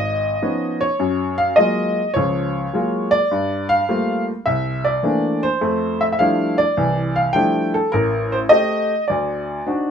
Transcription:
0.00 0.34 G#1 medium
0.00 0.84 D#5 medium
0.42 0.83 F3 soft
0.42 0.84 B3 soft
0.42 0.84 C#4 soft
0.42 0.84 D#4 medium
0.81 1.35 C#5 medium
0.99 1.50 F#2 medium
1.38 1.57 F5 medium
1.56 1.99 F#3 medium
1.56 1.99 G#3 soft
1.56 1.99 A#3 soft
1.56 1.99 F4 medium
1.56 2.10 D#5 medium
2.14 2.66 C#2 medium
2.14 2.65 F3 medium
2.14 3.08 C#5 medium
2.73 3.14 F#3 soft
2.73 3.15 G#3 soft
2.73 3.15 A#3 soft
2.73 3.15 F4 medium
3.11 3.65 D5 loud
3.31 3.81 G2 medium
3.69 4.23 F5 loud
3.89 4.30 G3 medium
3.89 4.30 A3 soft
3.89 4.30 A#3 medium
3.89 4.30 C4 soft
3.89 4.30 F4 medium
4.46 4.96 C2 medium
4.46 4.86 E5 medium
4.85 5.44 D5 medium
5.03 5.45 E3 medium
5.03 5.45 A3 soft
5.03 5.45 A#3 soft
5.03 5.45 C4 soft
5.03 5.45 D4 medium
5.43 6.02 C5 medium
5.61 6.11 F2 medium
5.61 6.11 A3 medium
6.01 6.06 E5 medium
6.12 6.18 E5 medium
6.19 6.61 F3 medium
6.19 6.61 G3 medium
6.19 6.61 A3 soft
6.19 6.61 D4 soft
6.19 6.61 E4 medium
6.19 6.56 F5 medium
6.58 7.18 D5 medium
6.77 7.27 C2 medium
6.77 7.27 E3 medium
7.16 7.34 F5 medium
7.33 7.76 F3 medium
7.33 7.76 G3 soft
7.33 7.76 A3 medium
7.33 7.76 D4 soft
7.33 7.77 E4 medium
7.33 7.74 G5 loud
7.74 7.92 A4 medium
7.92 8.43 A1 medium
7.92 8.33 A#4 medium
8.32 8.37 C5 medium
8.49 8.92 A3 medium
8.49 8.92 C4 soft
8.49 8.92 G4 medium
8.49 9.03 D#5 medium
9.08 9.59 D2 medium
9.08 9.90 D5 medium
9.67 9.90 C4 soft
9.67 9.90 D4 soft
9.67 9.90 D#4 soft
9.67 9.90 F#4 medium

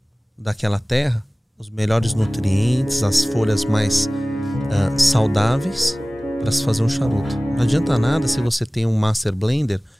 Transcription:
2.00 4.52 C#2 soft
2.00 7.01 C#3 soft
2.23 2.56 G#2 soft
2.43 2.77 C#4 soft
2.65 2.98 D#4 soft
2.87 3.20 G#4 soft
3.06 3.40 D#4 soft
3.28 3.62 G#4 soft
3.49 3.83 D#4 soft
3.70 4.04 C#4 soft
3.90 4.25 G#2 soft
4.11 4.46 C#4 soft
4.33 4.55 G#2 soft
4.54 7.01 C#2 soft
4.75 5.10 C#3 soft
4.97 5.31 C#4 soft
5.19 5.52 F4 soft
5.40 5.73 A#4 soft
5.61 5.94 F4 soft
5.81 6.14 A#4 soft
6.00 6.34 F4 soft
6.23 6.56 C#4 soft
6.43 6.76 C#3 soft
6.63 6.97 C#4 soft
6.85 7.06 C#3 soft
7.04 8.47 C#2 soft
7.04 8.47 C#3 soft
7.25 7.58 G#2 soft
7.46 7.79 C#4 soft
7.66 8.00 D#4 soft
7.87 8.21 G#4 soft
8.06 8.41 D#4 soft
8.28 8.47 G#4 soft

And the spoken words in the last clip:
daquela terra os melhores nutrientes, as folhas mais uh, saudáveis para se fazer um charuto. Não adianta nada se você tem um master blender